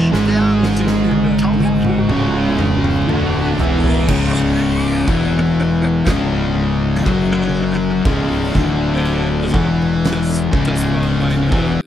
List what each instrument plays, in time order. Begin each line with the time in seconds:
Already playing: distorted electric guitar E2 E3
0.12 fingered electric bass G#1, distorted electric guitar G#2 G#3, snare
0.63 snare
0.87 snare
1.11 high tom
1.60 high tom
1.85 mid tom
2.09 fingered electric bass C#1, distorted electric guitar C#2 C#3, mid tom
2.59 mid tom
2.84 mid tom
3.09 fingered electric bass D1, distorted electric guitar D2 D3, mid tom
3.58 fingered electric bass E1, distorted electric guitar E2 E3, floor tom
3.84 floor tom
4.08 fingered electric bass C#1, distorted electric guitar C#2 C#3, kick, crash
5.07 fingered electric bass E1, distorted electric guitar E2 E3, kick, crash
6.06 fingered electric bass C#1, distorted electric guitar C#2 C#3, kick, snare, crash
7.06 fingered electric bass F#1, distorted electric guitar F#2 F#3, kick, crash
8.05 fingered electric bass C#1, distorted electric guitar C#2 C#3, kick, crash
8.55 fingered electric bass D1, distorted electric guitar D2 D3, kick
9.05 crash
9.54 fingered electric bass E1, distorted electric guitar E2 E3, kick
10.05 snare, crash
10.53 fingered electric bass C#1, distorted electric guitar C#2 C#3, kick
11.03 crash
11.29 snare
11.52 fingered electric bass E1, distorted electric guitar E2 E3, kick